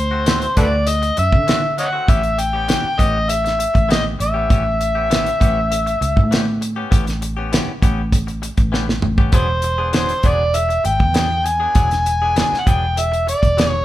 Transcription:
Already playing: D2 C5
0.11 A3 C4 F#4
0.26 E3 A3 C4 F#4, snare, closed hi-hat
0.42 closed hi-hat
0.56 D2 E3 A3 C4 F#4 A4 B4 D5, kick, closed hi-hat
0.87 D#5, muted clean electric guitar stroke, closed hi-hat
1.02 muted clean electric guitar stroke, closed hi-hat
1.17 F#2 E5, muted clean electric guitar stroke, closed hi-hat
1.32 D3, muted clean electric guitar stroke, kick
1.47 E3 A3 C4 F#4, snare, closed hi-hat
1.63 muted clean electric guitar stroke
1.78 C#5 D#5 F#5, muted clean electric guitar stroke, closed hi-hat
1.93 A3 C4 F#4
2.08 A1 E3 B3 C#4 G4 E5, kick, closed hi-hat
2.23 muted clean electric guitar stroke, closed hi-hat
2.38 G5, muted clean electric guitar stroke, closed hi-hat
2.53 B3 C#4 G4
2.68 E3 B3 C#4 G4, snare, closed hi-hat
2.84 muted fingered electric bass stroke
2.98 A1 E3 B3 C#4 G4 D#5, kick, closed hi-hat
3.29 E5, muted clean electric guitar stroke, closed hi-hat
3.44 muted clean electric guitar stroke, snare, closed hi-hat
3.59 muted clean electric guitar stroke, closed hi-hat
3.74 A1, muted clean electric guitar stroke, kick, closed hi-hat
3.89 E3 B3 C#4 G4 D#5, snare, closed hi-hat
4.04 muted clean electric guitar stroke
4.19 A1 E5, muted clean electric guitar stroke, closed hi-hat
4.34 B3 C#4 G4
4.50 A1 E3 B3 C#4 G4, kick, closed hi-hat
4.65 muted clean electric guitar stroke
4.80 muted clean electric guitar stroke, closed hi-hat
4.95 B3 C#4 G4
5.10 E3 B3 C#4 G4, snare, closed hi-hat
5.26 closed hi-hat
5.40 A1 E3 B3 C#4 G4, kick, closed hi-hat
5.71 muted clean electric guitar stroke, closed hi-hat
5.86 muted clean electric guitar stroke, closed hi-hat
6.01 C#2, muted clean electric guitar stroke, closed hi-hat
6.17 A2, muted clean electric guitar stroke, kick
6.31 E3 B3 C#4 G4, snare, closed hi-hat
6.46 muted clean electric guitar stroke
6.61 muted clean electric guitar stroke, closed hi-hat
6.76 B3 C#4 G4
6.91 A1 E3 B3 C#4 G4, kick, closed hi-hat
7.07 muted clean electric guitar stroke, snare, closed hi-hat
7.21 muted clean electric guitar stroke, closed hi-hat
7.37 B3 C#4 G4
7.52 E3 B3 C#4 G4, snare, closed hi-hat
7.67 muted fingered electric bass stroke
7.82 A1 E3 B3 C#4 G4, kick, closed hi-hat
8.12 muted clean electric guitar stroke, kick, closed hi-hat
8.27 muted clean electric guitar stroke, closed hi-hat
8.42 muted clean electric guitar stroke, closed hi-hat
8.57 A1, muted clean electric guitar stroke, kick, closed hi-hat
8.72 E3 B3 C#4 G4, snare
8.88 muted clean electric guitar stroke, snare
9.02 A1, muted clean electric guitar stroke, mid tom
9.18 B3 C#4 G4, kick
9.32 E1 F#3 B3 D4 G#4 C5, kick, closed hi-hat
9.49 muted clean electric guitar stroke
9.62 muted clean electric guitar stroke, closed hi-hat
9.78 B3 D4 G#4
9.93 F#3 B3 D4 G#4 C5, snare, closed hi-hat
10.09 closed hi-hat
10.23 E1 F#3 B3 D4 G#4, kick, closed hi-hat
10.27 D5
10.54 E5, muted clean electric guitar stroke, closed hi-hat
10.69 muted clean electric guitar stroke, closed hi-hat
10.84 G#1 G5, muted clean electric guitar stroke, closed hi-hat
10.99 E2, muted clean electric guitar stroke, kick
11.14 F#3 B3 D4 G#4, snare, closed hi-hat
11.30 muted clean electric guitar stroke
11.45 G#5, muted clean electric guitar stroke, closed hi-hat
11.60 B3 D4 G#4
11.75 E1 F#3 B3 D4 G#4, kick, closed hi-hat
11.91 muted clean electric guitar stroke, snare, closed hi-hat
12.06 muted clean electric guitar stroke, closed hi-hat
12.22 B3 D4 G#4
12.36 F#3 B3 D4 G#4, snare, closed hi-hat
12.52 muted fingered electric bass stroke, snare
12.60 F#5
12.66 E1 F#3 B3 D4 G#4 G5, kick, closed hi-hat
12.96 E5, muted clean electric guitar stroke, closed hi-hat
13.12 muted clean electric guitar stroke, closed hi-hat
13.27 D5, muted clean electric guitar stroke, closed hi-hat
13.42 E1, muted clean electric guitar stroke, kick, closed hi-hat
13.57 F#3 B3 D4 G#4, snare, closed hi-hat
13.69 C#5, muted clean electric guitar stroke

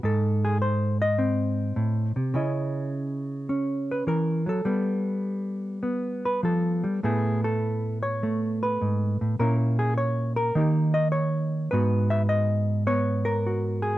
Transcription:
0.03 G#2 A4
0.45 G#4
0.62 C5
1.02 D#5
1.18 C4
1.76 A2
2.16 C3
2.34 C#3 C#4 E4 D#5
3.49 C#4
3.91 B4
4.07 E3 A#4
4.46 F#3 A4
4.65 G3 B3
5.83 B3
6.25 B4
6.43 F3 A4
6.84 G3
7.03 A2 A3 B3 E4 G#4
7.44 A4
8.03 C#5
8.23 A3
8.63 B4
8.82 G#2
9.21 A2
9.39 A#2 A#3 C#4 E4 A#4
9.79 G#4
9.98 C#5
10.36 A#4
10.55 D#3 A#3 D#4 G4
10.94 D#5
11.12 C#5
11.71 G#2 B3 F#4 B4
12.10 E5
12.29 D#5
12.87 B3 C#5
13.25 A#4
13.46 F#4
13.82 G#4

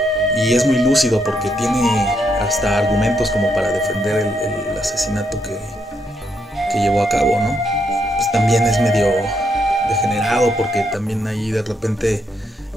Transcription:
Already playing: D#5
1.26 G4
1.65 G5
1.82 A#5
1.96 G5
2.05 F5
2.16 D5
2.45 D#5
6.55 F5
7.64 G5
8.32 F5
8.72 D#5
9.22 G5
10.23 F5

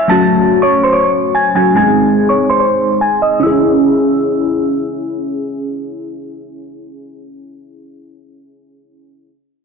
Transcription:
0.08 F#3 A3 C#4 F#4 A5 A6
0.62 C#5 C#6
0.83 C5 C6
0.93 C#5 C#6
1.35 G#5 G#6
1.55 F#3 A3 C#4 F#4 G#5 G#6
1.75 G#3 C4 D#4 G#4 G#5 G#6
2.29 C#5 C#6
2.50 C5 C6
2.60 C5 C6
3.01 G#5 G#6
3.22 D#5 D#6
3.40 C#4 E4 E6
3.46 G#4

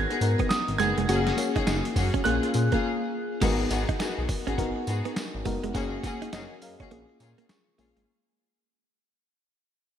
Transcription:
Already playing: B3 D#4 F#4 A#4 G#6
0.10 B3 D#4 F#4 G#4, muted clean electric guitar stroke, closed hi-hat
0.21 G#2 B3 D#4 F#4 A#4, closed hi-hat, tambourine
0.39 B3, kick, closed hi-hat
0.49 D#6, muted clean electric guitar stroke, snare, closed hi-hat, tambourine
0.68 G#1, closed hi-hat
0.78 F#1 G#3 B3 D#4 F#4 G#4 G#6, closed hi-hat, tambourine
0.97 F1 G#3, closed hi-hat
1.08 F#1 A#3 C#4 F#4 G#4, closed hi-hat, tambourine
1.27 snare, closed hi-hat
1.37 A#3 C#4 F#4 G#4, muted clean electric guitar stroke, closed hi-hat, tambourine
1.55 F#1 A#3 C#4 D#4 F#4 G#4, kick, closed hi-hat
1.67 F#1 D#4, snare, closed hi-hat, tambourine
1.85 closed hi-hat
1.95 F#2 A#3 C#4 F#4 G#4, muted clean electric guitar stroke, kick, open hi-hat, tambourine
2.14 C#4, kick, closed hi-hat
2.24 A#1 A#3 C#4 F4 G#4 F#6, closed hi-hat
2.43 muted clean electric guitar stroke, closed hi-hat
2.54 A#2 A#3 C#4 F4 G#4, closed hi-hat, tambourine
2.72 A#3 C#4 F4 G#4, kick, closed hi-hat
3.41 G#1 G#3 B3 D#4 F#4 G#4 A#4, kick, closed hi-hat, crash, tambourine
3.70 G#1 B3 D#4 F#4 G#4, muted clean electric guitar stroke, closed hi-hat, tambourine
3.89 D#4, kick, closed hi-hat
3.99 B3 D#4 F#4 G#4, snare, closed hi-hat, tambourine
4.18 B1
4.29 muted clean electric guitar stroke, kick, open hi-hat, tambourine
4.46 G#1 B3 C#4 D#4 F#4 G#4, closed hi-hat
4.58 G#1 B3 D#4 F#4 A#4, kick, closed hi-hat
4.76 muted clean electric guitar stroke
4.87 G#2 B3 D#4 F#4 G#4, closed hi-hat, tambourine
5.05 B3, closed hi-hat
5.16 muted clean electric guitar stroke, snare, closed hi-hat, tambourine
5.34 G#1
5.45 F#1 G#3 B3 D#4 F#4 A#4, kick, open hi-hat, tambourine
5.63 F1 G#3, closed hi-hat
5.74 F#1 A#3 C#4 F#4 G#4, kick, closed hi-hat, tambourine
6.04 A#3 C#4 F#4 G#4, muted clean electric guitar stroke, kick, closed hi-hat, tambourine
6.22 F#1 D#4, closed hi-hat
6.33 F#1 A#3 C#4 D#4 F#4 G#4 A#4 D#5, snare, closed hi-hat, tambourine
6.62 F#2 A#4 F5, muted clean electric guitar stroke, open hi-hat, tambourine
6.80 A#3 C#4 F#4 G#4 C#5, kick, closed hi-hat
6.91 A#1 A#3 C#4 F4 G#4, closed hi-hat
7.09 muted clean electric guitar stroke
7.20 A#2 A#3 C#4 F4 G#4, closed hi-hat, tambourine
7.38 A#3, closed hi-hat
7.49 C#6, muted clean electric guitar stroke, snare, closed hi-hat, tambourine
7.78 A#1 G#3 A#3 C#4 F4 G#4, open hi-hat, tambourine
7.96 G#1 G#3, closed hi-hat

